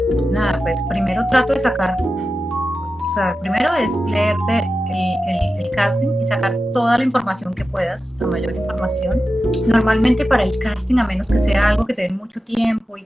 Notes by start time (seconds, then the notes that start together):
Already playing: F3 G#3 C4 D#4 G#4 A#4
0.07 B1 F#3 B3
0.13 C#4 D4 B4
0.17 A4
0.41 E5
0.60 G#5
0.87 F5
1.09 F#5
1.32 A4
1.55 C#5
1.81 F#5
1.98 E2 F#3 B3 D4
2.03 E4 G#4 G#5
2.51 C#6
2.75 A#5
3.00 B5
3.25 D5
3.46 F#5
3.71 B5
3.82 F#3 A#3
3.86 F#2 C#4
3.91 F4 G#4 A#5
4.18 C6
4.40 G#5
4.65 G5
4.88 F#5
5.13 F5
5.33 D#5
5.41 G2
5.58 C5
5.72 A#2
5.82 C#5
6.37 F4 A#4
7.58 C2
8.21 F#3 A#3 C4 D#4 A#4
8.56 D#5
8.79 C#5
9.02 C5
9.11 C2
9.27 A4
9.44 B1 F#3 B3 D#4 F4 A4
11.29 A#1 G#3 C#4 D#4 F4 C5
11.35 D#5